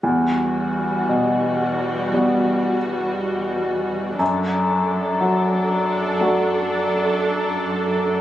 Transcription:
X:1
M:4/4
L:1/8
Q:1/4=59
K:Em
V:1 name="Viola section"
[G,F]8 | [DA]8 |]
V:2 name="Grand piano" clef=bass
E,,2 B,,2 [G,B,F]4 | F,,2 F,2 [A,DF]4 |]
V:3 name="Cello section" clef=bass
E,,8 | F,,8 |]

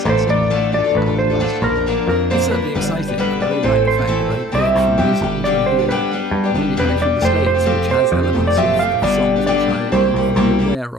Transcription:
X:1
M:4/4
L:1/16
Q:1/4=134
K:Gmix
V:1 name="Electric slide guitar"
c2 d4 d2 B2 c4 _B2- | _B2 B2 c2 =B6 B2 d2 | c2 c6 e8 | d2 c2 B8 B2 d2 |
c2 c4 c4- c d e2 f2 | d4 d4 c4 z4 |]
V:2 name="Twelve-string acoustic guitar"
[A,,D,A,DFA]2 [A,DFA]2 [A,,D,A,DFA]2 [A,DFA] [A,DFA]2 [A,DFA]2 [A,DFA] [A,,D,A,DFA]2 [F,_B,D_B] [F,B,DB] | [_B,,D,F,_B,D_B]2 [F,B,DB]2 [B,,D,F,B,DB]2 [F,B,DB] [F,B,DB] [G,,D,G,=B,D=B] [G,B,DB]2 [G,B,DB] [G,,D,G,B,DB]2 [G,B,DB] [G,B,DB] | [A,,E,A,CEA]3 [A,CEA] [A,,E,A,CEA]2 [A,CEA]2 [C,G,CEG] [CEG] [G,CEG]2 [C,G,CEG]2 [G,B,DG]2 | [G,,D,G,B,DG]3 [G,B,DG] [G,,D,G,B,DG]2 [G,B,DG]3 [G,B,DG] [G,B,DG]2 [G,,D,G,B,DG] [G,B,DG] [G,B,DG]2 |
[F,A,CFG]3 [CFG] [F,A,CFG]2 [A,CFG]3 [CFG] [A,CFG]2 [F,A,CFG]2 [A,CFG]2 | [G,,D,G,B,DG]3 [G,B,DG] [G,,D,G,B,DG]2 [G,B,DG]2 [C,G,_B,EG] [B,EG] [G,B,EG]2 [C,G,B,EG]2 [G,B,EG]2 |]
V:3 name="Picked electric bass" clef=bass
A,,,2 A,,,6 A,,,6 _B,,,2- | _B,,,2 F,,6 G,,,8 | A,,,8 C,,2 C,,2 G,,2 G,,,2- | G,,,6 z2 G,,2 G,,,2 E,,,4 |
F,,,8 F,,2 F,,,2 ^F,,,4 | G,,,8 C,,2 C,,2 C,,4 |]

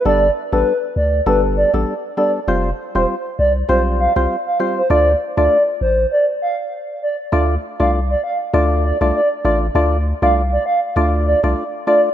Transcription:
X:1
M:4/4
L:1/16
Q:"Swing 16ths" 1/4=99
K:Ddor
V:1 name="Soft synth lead"
d2 z B2 z d2 B z d z3 d z | z3 c z2 d z c z f z2 f z c | d2 z d2 z c2 d z f z3 d z | z3 f z d f z3 d z d z d z |
z3 f z d f z3 d z3 d z |]
V:2 name="Synth stab"
[G,B,DA] z2 [G,B,DA] z4 [G,B,DA]3 [G,B,DA] z2 [G,B,DA] z | [G,CFc] z2 [G,CFc] z4 [G,CFc]3 [G,CFc] z2 [G,CFc] z | [A,DFd] z2 [A,DFd] z12 | [A,DFd] z2 [A,DFd] z4 [A,DFd]3 [A,DFd] z2 [A,DFd] z |
[A,DFd] z2 [A,DFd] z4 [A,DFd]3 [A,DFd] z2 [A,DFd] z |]
V:3 name="Sub bass" clef=bass
G,,,2 z A,,, z2 D,,2 G,,,3 A,,, z4 | F,,,2 z E,,, z2 C,,2 B,,,3 C,, z4 | D,,2 z D,, z2 A,,,2 z8 | D,,2 z C,,3 z2 D,,3 C,, z2 A,,,2 |
D,,3 C,,3 z2 D,,3 C,, z4 |]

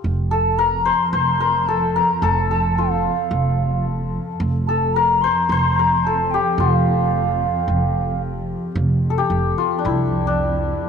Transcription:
X:1
M:4/4
L:1/16
Q:1/4=110
K:none
V:1 name="Ocarina"
z2 a2 _b2 c'2 c'4 a2 b2 | a2 a2 f8 z4 | z2 a2 _b2 c'2 c'2 b2 a2 g2 | f12 z4 |
z16 |]
V:2 name="Santur"
z2 A2 _B2 c2 c2 B2 A2 B2 | A2 A2 F8 z4 | z2 A2 _B2 c2 c2 B2 A2 G2 | F12 z4 |
z2 z/2 A/2 G3 F3/2 D/2 E3 D4- D |]
V:3 name="Cello section" clef=bass
F,,16- | F,,16 | F,,16- | F,,16 |
F,,16 |]
V:4 name="Upright bass" clef=bass
F,,,8 F,,,8 | F,,,8 F,,,8 | F,,,8 F,,,8 | F,,,8 F,,,8 |
F,,,4 F,,,2 z2 C,,8 |]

